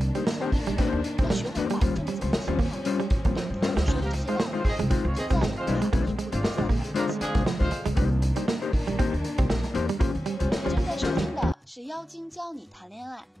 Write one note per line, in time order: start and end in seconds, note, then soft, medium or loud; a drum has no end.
0.00 1.80 D#3 medium
0.00 1.80 A#3 medium
0.00 1.80 D4 medium
0.00 muted clean electric guitar stroke soft
0.00 muted hollow-body jazz guitar stroke soft
0.00 closed hi-hat medium
0.15 0.23 G3 medium
0.15 0.25 A#3 medium
0.15 0.25 D#4 medium
0.15 0.25 G4 medium
0.15 0.24 C5 medium
0.15 closed hi-hat soft
0.27 0.37 A#3 medium
0.27 snare loud
0.41 0.52 A#3 medium
0.41 0.52 D#4 medium
0.41 0.53 G4 loud
0.41 0.53 C5 loud
0.41 muted clean electric guitar stroke soft
0.41 closed hi-hat soft
0.52 muted upright bass stroke soft
0.52 muted hollow-body jazz guitar stroke medium
0.52 kick medium
0.52 open hi-hat medium
0.66 0.76 A#1 medium
0.66 0.75 G3 medium
0.66 muted hollow-body jazz guitar stroke medium
0.66 closed hi-hat medium
0.78 1.00 A#3 medium
0.78 0.88 C4 medium
0.78 1.00 D#4 medium
0.78 1.01 G4 medium
0.78 1.01 C5 loud
0.78 kick medium
0.78 closed hi-hat medium
0.93 1.02 D#2 medium
0.93 muted clean electric guitar stroke medium
1.04 muted hollow-body jazz guitar stroke soft
1.04 closed hi-hat medium
1.18 1.28 C2 medium
1.18 1.29 A#3 medium
1.18 1.27 C4 medium
1.18 1.29 D#4 medium
1.18 1.29 G4 medium
1.18 1.28 C5 medium
1.18 kick loud
1.18 closed hi-hat medium
1.30 1.42 A#1 medium
1.30 1.40 G3 medium
1.30 muted hollow-body jazz guitar stroke medium
1.30 snare loud
1.44 muted clean electric guitar stroke soft
1.44 muted hollow-body jazz guitar stroke soft
1.44 snare soft
1.44 closed hi-hat soft
1.55 1.67 E2 medium
1.55 1.77 A#3 medium
1.55 1.71 D#4 medium
1.55 1.70 G4 medium
1.55 1.69 C5 loud
1.55 closed hi-hat medium
1.70 1.78 G3 medium
1.70 muted hollow-body jazz guitar stroke medium
1.70 closed hi-hat medium
1.81 1.93 D#2 medium
1.81 5.89 F3 medium
1.81 1.96 G3 medium
1.81 3.86 G3 medium
1.81 1.92 A#3 medium
1.81 7.94 C4 medium
1.81 1.96 C#4 medium
1.81 3.86 C#4 medium
1.81 1.97 F4 loud
1.81 1.96 C5 medium
1.81 kick loud
1.81 closed hi-hat loud
1.96 2.05 D#2 loud
1.96 muted hollow-body jazz guitar stroke medium
1.96 closed hi-hat soft
2.07 2.18 G3 medium
2.07 muted hollow-body jazz guitar stroke soft
2.07 closed hi-hat medium
2.21 2.31 C#2 loud
2.21 2.32 G3 medium
2.21 2.31 C#4 medium
2.21 2.31 F4 medium
2.21 2.31 C5 medium
2.21 muted clean electric guitar stroke soft
2.21 closed hi-hat medium
2.33 muted clean electric guitar stroke soft
2.33 muted upright bass stroke medium
2.33 muted hollow-body jazz guitar stroke medium
2.33 snare loud
2.47 2.68 D#2 medium
2.47 2.56 G3 medium
2.47 2.59 G3 medium
2.47 2.60 C#4 medium
2.47 2.60 F4 loud
2.47 2.59 C5 medium
2.47 closed hi-hat soft
2.59 2.69 A#3 medium
2.59 muted hollow-body jazz guitar stroke soft
2.59 kick medium
2.59 open hi-hat medium
2.73 muted hollow-body jazz guitar stroke soft
2.73 closed hi-hat medium
2.85 3.00 G3 medium
2.85 3.00 C#4 loud
2.85 3.00 F4 loud
2.85 3.00 C5 loud
2.85 closed hi-hat medium
3.00 3.07 G3 medium
3.00 closed hi-hat soft
3.10 muted upright bass stroke soft
3.10 muted clean electric guitar stroke soft
3.10 muted hollow-body jazz guitar stroke soft
3.10 kick loud
3.10 closed hi-hat medium
3.25 3.34 F2 medium
3.25 3.35 G3 medium
3.25 3.33 A#3 medium
3.25 3.35 C#4 soft
3.25 3.34 F4 medium
3.25 3.34 C5 medium
3.25 kick medium
3.25 closed hi-hat medium
3.36 3.47 F3 medium
3.36 muted upright bass stroke soft
3.36 snare medium
3.50 3.60 G2 loud
3.50 muted hollow-body jazz guitar stroke soft
3.62 3.76 G3 medium
3.62 3.76 C#4 medium
3.62 3.76 F4 medium
3.62 3.75 C5 medium
3.62 muted clean electric guitar stroke soft
3.62 snare loud
3.76 3.86 D2 loud
3.76 3.85 G3 medium
3.76 muted hollow-body jazz guitar stroke soft
3.76 snare loud
3.88 4.20 C#2 loud
3.88 5.91 D#3 medium
3.88 4.02 G#3 medium
3.88 3.98 C#4 loud
3.88 4.02 D#4 medium
3.88 4.02 F4 medium
3.88 4.01 C5 medium
3.88 kick loud
3.88 splash medium
4.02 4.09 A#3 medium
4.02 4.09 G4 medium
4.02 4.09 A#4 medium
4.02 muted hollow-body jazz guitar stroke soft
4.02 closed hi-hat soft
4.13 muted hollow-body jazz guitar stroke soft
4.13 muted clean electric guitar stroke soft
4.13 closed hi-hat medium
4.27 4.35 G#3 medium
4.27 4.36 G#3 medium
4.27 4.38 G#3 medium
4.27 4.38 D#4 medium
4.27 4.35 F4 medium
4.27 4.37 F4 medium
4.27 4.37 C5 medium
4.27 4.35 C5 medium
4.27 closed hi-hat medium
4.40 4.49 A#3 medium
4.40 snare loud
4.53 4.63 G#3 medium
4.53 4.64 D#4 medium
4.53 4.64 F4 medium
4.53 4.63 F4 medium
4.53 4.64 C5 medium
4.53 4.63 C5 medium
4.53 muted clean electric guitar stroke soft
4.53 closed hi-hat soft
4.65 4.74 C4 medium
4.65 4.74 G#4 medium
4.65 4.74 D#5 medium
4.65 muted upright bass stroke medium
4.65 kick medium
4.65 open hi-hat medium
4.79 4.88 C2 loud
4.79 4.87 G#3 medium
4.79 muted hollow-body jazz guitar stroke medium
4.79 closed hi-hat medium
4.90 5.05 G#3 medium
4.90 5.00 C4 medium
4.90 5.05 D#4 medium
4.90 5.05 F4 medium
4.90 5.05 C5 medium
4.90 kick loud
4.90 closed hi-hat medium
5.05 5.14 C#2 loud
5.05 5.14 G#3 medium
5.05 5.14 F4 medium
5.05 5.14 C#5 medium
5.05 muted clean electric guitar stroke soft
5.16 5.25 C4 medium
5.16 5.25 G#4 medium
5.16 5.25 D#5 medium
5.16 muted hollow-body jazz guitar stroke soft
5.16 closed hi-hat medium
5.30 5.40 C2 medium
5.30 5.40 G#3 medium
5.30 5.38 C4 medium
5.30 5.40 D#4 medium
5.30 5.40 F4 medium
5.30 5.39 C5 medium
5.30 kick loud
5.30 snare soft
5.30 closed hi-hat medium
5.41 5.53 G#1 medium
5.41 5.51 G#3 medium
5.41 muted hollow-body jazz guitar stroke soft
5.41 snare loud
5.56 5.77 G#3 medium
5.56 5.77 F4 medium
5.56 5.77 C5 medium
5.56 muted hollow-body jazz guitar stroke soft
5.56 muted clean electric guitar stroke soft
5.56 closed hi-hat soft
5.67 5.79 B1 medium
5.67 5.88 G#3 medium
5.67 5.82 D#4 medium
5.67 5.81 F4 loud
5.67 5.81 C5 medium
5.67 closed hi-hat medium
5.82 5.90 G#3 medium
5.82 muted hollow-body jazz guitar stroke soft
5.82 closed hi-hat medium
5.93 6.05 A#1 loud
5.93 7.96 D3 medium
5.93 6.14 G#3 loud
5.93 7.96 G#3 medium
5.93 6.03 A#3 medium
5.93 6.07 D4 medium
5.93 6.07 F4 loud
5.93 6.06 C5 medium
5.93 kick loud
5.93 closed hi-hat loud
6.07 6.16 A#1 medium
6.07 muted hollow-body jazz guitar stroke medium
6.07 closed hi-hat soft
6.18 6.28 G#3 medium
6.18 muted hollow-body jazz guitar stroke soft
6.18 closed hi-hat medium
6.32 6.42 G#1 loud
6.32 6.68 G#3 medium
6.32 6.42 G#3 soft
6.32 6.42 D4 medium
6.32 6.42 F4 medium
6.32 6.68 F4 medium
6.32 6.41 C5 medium
6.32 6.68 D5 medium
6.32 muted clean electric guitar stroke medium
6.32 closed hi-hat medium
6.44 muted clean electric guitar stroke soft
6.44 muted upright bass stroke medium
6.44 snare loud
6.57 6.79 A#1 loud
6.57 6.66 G#3 medium
6.57 6.68 G#3 medium
6.57 6.69 D4 medium
6.57 6.69 F4 medium
6.57 6.69 C5 medium
6.57 closed hi-hat soft
6.69 6.79 A#3 medium
6.69 kick medium
6.69 open hi-hat medium
6.84 muted hollow-body jazz guitar stroke soft
6.84 closed hi-hat medium
6.94 7.04 F3 medium
6.94 7.09 G#3 loud
6.94 7.09 D4 loud
6.94 7.05 D4 medium
6.94 7.10 F4 loud
6.94 7.04 A#4 loud
6.94 7.10 C5 loud
6.94 closed hi-hat medium
7.09 7.17 G#3 medium
7.20 7.42 F3 loud
7.20 7.41 D4 loud
7.20 7.42 G#4 loud
7.20 muted hollow-body jazz guitar stroke soft
7.20 muted upright bass stroke medium
7.20 muted clean electric guitar stroke soft
7.20 closed hi-hat medium
7.34 7.44 C2 medium
7.34 7.44 G#3 medium
7.34 7.43 A#3 medium
7.34 7.44 D4 medium
7.34 7.44 F4 medium
7.34 7.44 C5 medium
7.34 kick loud
7.34 snare soft
7.34 closed hi-hat medium
7.46 7.56 F3 medium
7.46 muted hollow-body jazz guitar stroke soft
7.46 muted upright bass stroke soft
7.46 snare medium
7.59 7.70 D2 loud
7.59 7.81 G#3 medium
7.59 7.70 G#3 medium
7.59 7.70 D4 medium
7.59 7.70 F4 medium
7.59 7.81 F4 medium
7.59 7.71 C5 medium
7.59 7.81 C5 loud
7.59 kick medium
7.59 snare soft
7.59 closed hi-hat soft
7.71 muted hollow-body jazz guitar stroke soft
7.71 muted clean electric guitar stroke soft
7.71 closed hi-hat medium
7.84 7.95 C#2 loud
7.84 7.93 G#3 medium
7.84 muted hollow-body jazz guitar stroke soft
7.84 closed hi-hat medium
7.95 8.29 C2 loud
7.95 9.99 D#3 medium
7.95 8.17 A#3 medium
7.95 9.99 A#3 medium
7.95 8.07 C4 medium
7.95 9.99 D4 medium
7.95 8.11 D#4 medium
7.95 8.11 G4 medium
7.95 8.10 C5 medium
7.95 kick loud
7.95 closed hi-hat loud
8.11 muted hollow-body jazz guitar stroke soft
8.22 muted hollow-body jazz guitar stroke soft
8.22 muted clean electric guitar stroke soft
8.22 closed hi-hat medium
8.36 8.45 G3 medium
8.36 8.46 A#3 medium
8.36 8.46 D#4 medium
8.36 8.46 G4 medium
8.36 8.45 C5 medium
8.36 closed hi-hat medium
8.48 8.58 A#3 medium
8.48 muted hollow-body jazz guitar stroke soft
8.48 snare loud
8.62 8.72 A#3 medium
8.62 8.73 D#4 medium
8.62 8.73 G4 medium
8.62 8.73 C5 medium
8.62 muted clean electric guitar stroke soft
8.62 closed hi-hat soft
8.73 muted upright bass stroke soft
8.73 muted hollow-body jazz guitar stroke soft
8.73 kick medium
8.73 open hi-hat medium
8.87 8.97 A#1 medium
8.87 8.95 G3 medium
8.87 muted hollow-body jazz guitar stroke soft
8.87 closed hi-hat medium
8.99 9.13 A#3 medium
8.99 9.09 C4 medium
8.99 9.14 D#4 medium
8.99 9.14 G4 medium
8.99 9.14 C5 medium
8.99 kick loud
8.99 closed hi-hat medium
9.13 9.22 D#2 medium
9.13 muted clean electric guitar stroke soft
9.13 closed hi-hat soft
9.24 muted hollow-body jazz guitar stroke soft
9.24 closed hi-hat medium
9.38 9.48 C2 loud
9.38 9.48 A#3 soft
9.38 9.46 C4 medium
9.38 9.48 D#4 medium
9.38 9.48 G4 medium
9.38 9.47 C5 medium
9.38 kick loud
9.38 closed hi-hat medium
9.50 9.61 A#1 medium
9.50 9.60 G3 medium
9.50 muted hollow-body jazz guitar stroke soft
9.50 snare loud
9.63 muted hollow-body jazz guitar stroke soft
9.63 muted clean electric guitar stroke soft
9.63 snare soft
9.63 closed hi-hat soft
9.74 9.87 E2 loud
9.74 9.89 A#3 medium
9.74 9.89 D#4 medium
9.74 9.88 G4 medium
9.74 9.87 C5 loud
9.74 closed hi-hat medium
9.89 9.97 G3 medium
9.89 muted hollow-body jazz guitar stroke medium
9.89 closed hi-hat medium
9.99 10.12 D#2 medium
9.99 11.52 F3 medium
9.99 11.52 G3 medium
9.99 10.10 A#3 medium
9.99 11.52 C4 medium
9.99 10.14 C#4 medium
9.99 11.52 C#4 medium
9.99 10.14 F4 medium
9.99 10.13 G4 medium
9.99 10.13 C5 medium
9.99 kick loud
9.99 closed hi-hat loud
10.14 10.24 D#2 medium
10.14 muted hollow-body jazz guitar stroke soft
10.14 closed hi-hat soft
10.26 10.36 G3 medium
10.26 muted hollow-body jazz guitar stroke soft
10.26 closed hi-hat medium
10.39 10.50 C#2 medium
10.39 10.50 C#4 medium
10.39 10.50 F4 medium
10.39 10.49 G4 medium
10.39 10.49 C5 medium
10.39 muted clean electric guitar stroke soft
10.39 closed hi-hat medium
10.51 muted hollow-body jazz guitar stroke medium
10.51 muted clean electric guitar stroke soft
10.51 muted upright bass stroke medium
10.51 snare loud
10.65 10.87 D#2 medium
10.65 10.74 G3 medium
10.65 10.75 C#4 medium
10.65 10.75 F4 medium
10.65 10.76 G4 medium
10.65 10.76 C5 medium
10.65 closed hi-hat soft
10.76 10.87 A#3 medium
10.76 muted hollow-body jazz guitar stroke soft
10.76 kick medium
10.76 open hi-hat medium
10.91 muted hollow-body jazz guitar stroke soft
10.91 closed hi-hat medium
11.02 11.14 D#3 loud
11.02 11.17 C#4 loud
11.02 11.17 F4 loud
11.02 11.17 G4 medium
11.02 11.17 C5 loud
11.02 snare medium
11.17 11.26 D#2 medium
11.17 11.25 G3 medium
11.17 snare medium
11.28 muted hollow-body jazz guitar stroke soft
11.28 muted clean electric guitar stroke soft
11.42 11.51 D#2 medium
11.42 11.50 A#3 medium
11.42 11.52 C#4 medium
11.42 11.52 F4 medium
11.42 11.51 G4 medium
11.42 11.51 C5 medium
11.42 high tom medium